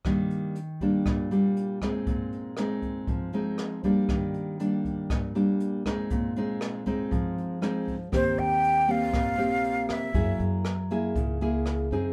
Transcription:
<<
  \new Staff \with { instrumentName = "Flute" } { \time 4/4 \key ees \major \tempo 4 = 119 r1 | r1 | r1 | r1 |
c''8 g''4 f''2 fes''8~ | fes''8 r2. r8 | }
  \new Staff \with { instrumentName = "Nylon-string guitar" } { \time 4/4 \key ees \major << { <g bes d'>4 r8 <g bes d'>4 <g bes d'>4 <aes c' ees'>8~ | <aes c' ees'>4 <aes c' ees'>4. <aes c' ees'>4 <g bes d'>8~ | <g bes d'>4 <g bes d'>4. <g bes d'>4 <aes c' ees'>8~ | <aes c' ees'>8 <aes c' ees'>4 <aes c' ees'>4. <aes c' ees'>8 r8 |
<bes c' g'>4. <bes c' g'>4 <bes c' g'>4. | <bes fes' aes'>4 r8 <bes fes' aes'>4 <bes fes' aes'>4 <c' ees' aes'>8 | } \\ { ees2 bes,2 | bes,2 f2 | ees2 bes,2 | bes,2 f2 |
ees2 bes,2 | ges2 des2 | } >> }
  \new Staff \with { instrumentName = "Upright bass" } { \clef bass \time 4/4 \key ees \major r1 | r1 | r1 | r1 |
ees,8 ees,4. bes,,4. ees,8 | ges,8 ges,4. des,4. ges,8 | }
  \new DrumStaff \with { instrumentName = "Drums" } \drummode { \time 4/4 <hh bd ss>8 hh8 hh8 <hh bd>8 <hh bd ss>8 hh8 hh8 <hh bd ss>8 | <hh bd>8 hh8 <hh ss>8 <hh bd>8 <hh bd>8 hh8 <hh ss>8 <hh bd>8 | <hh bd ss>8 hh8 hh8 <hh bd>8 <hh bd ss>8 hh8 hh8 <hh bd ss>8 | <hh bd>8 hh8 <hh ss>8 <hh bd>8 <hh bd>8 hh8 <hh ss>8 <hh bd>8 |
<hh bd ss>8 hh8 hh8 hh8 <hh bd ss>8 hh8 hh8 <hh ss>8 | <hh bd>8 hh8 <hh ss>8 hh8 <hh bd>8 hh8 <hh ss>8 hh8 | }
>>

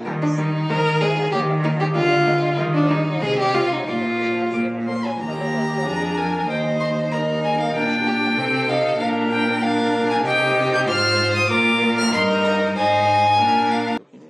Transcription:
<<
  \new Staff \with { instrumentName = "Violin" } { \time 2/4 \key ees \major \tempo 4 = 95 bes'8 bes'8 c''8 c''8 | bes'8 bes'8 bes'8 bes'8 | bes'8 bes'8 ees''8 ees''8 | d''8 d''8 d'''8 c'''16 aes''16 |
bes''4. aes''8 | g''8 c'''8 bes''8 aes''16 f''16 | g''4. f''8 | f''8 g''8 f''8. aes''16 |
g''8. g'''16 f'''8. ees'''16 | d'''8. f'''16 c'''8 bes''8 | aes''4. f''8 | }
  \new Staff \with { instrumentName = "Violin" } { \time 2/4 \key ees \major r16 d'16 ees'8 bes'8 aes'8 | g'8 ees'16 g'16 f'4 | r16 d'16 ees'8 aes'16 g'16 f'16 ees'16 | f'4 r4 |
g'4 aes'8 bes'8 | c''4 bes'4 | bes'8 g'8 a'4 | bes'4 bes'4 |
g'4 c''4 | bes'4 bes'4 | c''4 bes'4 | }
  \new Staff \with { instrumentName = "Viola" } { \time 2/4 \key ees \major g8 g8 aes8 aes8 | bes8 bes8 aes8 aes8 | g8 g8 aes8 aes8 | bes8 bes8 bes8 bes8 |
bes4 d'4 | ees'4 ees'4 | d'4 c'8 ees'8 | d'4 d'4 |
ees'4 f'4 | f'4 ees'4 | ees'4 d'4 | }
  \new Staff \with { instrumentName = "Cello" } { \clef bass \time 2/4 \key ees \major ees4 ees4 | ees4 d4 | ees4 c4 | bes,4 bes,4 |
ees,4 f,4 | ees,2 | bes,4 c4 | bes,2 |
c4 aes,4 | bes,4 g,4 | aes,4 bes,4 | }
>>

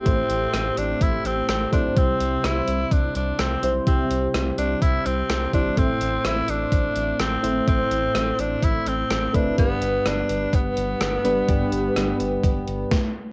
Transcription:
<<
  \new Staff \with { instrumentName = "Tenor saxophone" } { \time 4/4 \key c \major \tempo 4 = 126 c'4. d'8 e'8 c'8 c'8 d'8 | c'4 e'4 d'8 d'8 c'4 | c'4 r8 d'8 e'8 c'4 d'8 | c'4 e'8 d'4. c'4 |
c'4. d'8 e'8 c'4 d'8 | b4 d'4 b2~ | b2. r4 | }
  \new Staff \with { instrumentName = "Synth keys" } { \time 4/4 \key c \major << { <a c' e' c''>2 r4. <a c' e' c''>8 | <g c' e' c''>2 r4. <g c' e' c''>8 | <g c' e' g'>2 r4. <g c' e' c''>8 | <a c' e' c''>2 r4. <a c' e' c''>8 |
<a c' e' c''>2 r4. <a c' e' b'>8 | <g b d' b'>2 r4. <g b d' b'>8 | <g b d' g'>2 r2 | } \\ { a,4. r2 r8 | c4. r2 r8 | c4. r2 r8 | a,4. r2 r8 |
a,4. r2 r8 | g,4. r2 r8 | g,4. r2 r8 | } >> }
  \new Staff \with { instrumentName = "Analog synth bass" } { \clef bass \time 4/4 \key c \major a,,8 a,,8 a,,8 a,,8 a,,8 a,,8 a,,8 b,,8 | c,8 c,8 c,8 c,8 c,8 c,8 c,8 b,,8 | c,8 c,8 c,8 c,8 c,8 c,8 c,8 aes,,8 | a,,8 a,,8 a,,8 a,,8 a,,8 a,,8 a,,8 aes,,8 |
a,,8 a,,8 a,,8 a,,8 a,,8 a,,8 a,,8 fis,,8 | g,,8 g,,8 g,,8 g,,8 g,,8 g,,8 g,,8 fis,,8 | g,,8 g,,8 g,,8 g,,8 g,,8 g,,8 r4 | }
  \new DrumStaff \with { instrumentName = "Drums" } \drummode { \time 4/4 <hh bd>8 hh8 <hh ss>8 hh8 <hh bd>8 hh8 <hh ss>8 <hh bd>8 | <hh bd>8 hh8 <hh ss>8 hh8 <hh bd>8 hh8 <hh ss>8 hh8 | <hh bd>8 hh8 <hh ss>8 hh8 <hh bd>8 hh8 <hh ss>8 <hh bd>8 | <hh bd>8 hh8 <hh ss>8 hh8 <hh bd>8 hh8 <hh ss>8 hh8 |
<hh bd>8 hh8 <hh ss>8 hh8 <hh bd>8 hh8 <hh ss>8 <hh bd>8 | <hh bd>8 hh8 <hh ss>8 hh8 <hh bd>8 hh8 <hh ss>8 hh8 | <hh bd>8 hh8 <hh ss>8 hh8 <hh bd>8 hh8 <bd sn>4 | }
>>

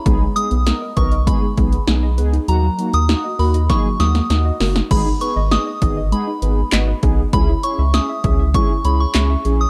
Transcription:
<<
  \new Staff \with { instrumentName = "Synth bell" } { \time 4/4 \key gis \minor \tempo 4 = 99 b''8 dis'''4 cis'''8 b''4. r8 | ais''8. dis'''8. b''8 cis'''8 dis'''4 r8 | b''8 cis'''8 dis'''4 b''4. r8 | b''8 cis'''8 dis'''4 cis'''8 b''16 cis'''4 dis'''16 | }
  \new Staff \with { instrumentName = "Synth arpeggio sound" } { \time 4/4 \key gis \minor gis16 gis16 gis16 b16 dis'16 dis''16 b'16 dis''16 gis16 gis16 gis16 b16 dis'16 dis''16 b'16 dis'16 | fis16 fis16 fis16 ais16 dis'16 dis''16 ais'16 dis''16 fis16 fis16 fis16 ais16 dis'16 dis''16 ais'16 dis'16 | gis16 dis'16 b'16 dis''16 dis''16 dis''16 dis''16 dis''16 gis16 dis'16 b'16 r16 dis''16 dis''16 gis'16 r16 | gis16 e'16 cis''16 e''16 e''16 e''16 e''16 e''16 gis16 e'16 cis''16 r16 e''16 e''16 gis'16 r16 | }
  \new Staff \with { instrumentName = "Analog polysynth" } { \time 4/4 \key gis \minor <b dis' gis'>8 <b dis' gis'>8 <b dis' ais'>8 <b dis' ais'>8 <b dis' gis'>8 <b dis' gis'>8 <b dis' gis'>8 <b dis' gis'>8 | <ais dis' fis'>8 <ais dis' fis'>8 <ais dis' fis'>8 <ais dis' fis'>8 <ais dis' gis'>8 <ais dis' fis'>8 <ais dis' fis'>8 <ais dis' fis'>8 | <b dis' gis'>8 <b dis' gis'>8 <b dis' gis'>8 <b dis' gis'>8 <b dis' gis'>8 <b dis' gis'>8 <b dis' fis'>8 <b dis' gis'>8 | <cis' e' gis'>8 <cis' e' gis'>8 <cis' e' gis'>8 <cis' e' gis'>8 <cis' e' gis'>8 <cis' e' gis'>8 <cis' e' gis'>8 <cis' e' gis'>8 | }
  \new Staff \with { instrumentName = "Analog synth bass" } { \clef bass \time 4/4 \key gis \minor b,,8 r16 b,,8 r16 b,,8. r16 b,,8 b,,8 cis,8 | dis,8 r16 dis,8 r16 dis,8. r16 dis,8 dis,8 fis,,8 | gis,,8 r16 gis,,8 r16 gis,,8. r16 gis,,8 gis,,8 b,,8 | cis,8 r16 cis,8 r16 cis,8. r16 cis,8 cis,8 ais,,8 | }
  \new DrumStaff \with { instrumentName = "Drums" } \drummode { \time 4/4 <hh bd>8 hh16 hh16 <hh sn>8 <hh bd>16 hh16 <hh bd>8 <hh bd>16 hh16 <hh sn>8 hh16 hh16 | hh8 hh16 hh16 <hh sn>8 hho16 hh16 <hh bd sn>8 <hh sn>16 <hh sn>16 <hh sn>8 <hho sn>16 <hh sn>16 | <cymc hh bd>8 hh8 <hh sn>8 <hh bd>8 hh8 hh8 <hc hh sn>8 <hh bd>8 | <hh bd>8 hh8 <hh sn>8 <hh bd>8 <hh bd>8 hh8 <hc hh sn>8 hh8 | }
>>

